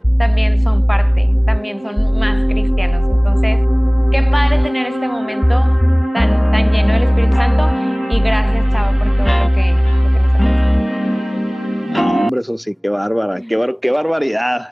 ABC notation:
X:1
M:4/4
L:1/8
Q:"Swing 16ths" 1/4=78
K:Cphr
V:1 name="Synth drone"
G8- | G8- | G8- | G8 |]
V:2 name="Santur"
z8 | z8 | z8 | z6 z F |]
V:3 name="String section"
C8- | C8- | C8- | C8 |]
V:4 name="Clean electric guitar"
z8 | z8 | [G,B,CE]3 [G,B,CG]4- [G,B,CG] | [G,B,CF] z2 [G,B,CE]4 [G,B,CE] |]
V:5 name="Sub bass" clef=bass
B,,,4 z F,,,3 | B,,,4 z2 D,, E,, | C,,4 z G,,,3 | C,,4 z4 |]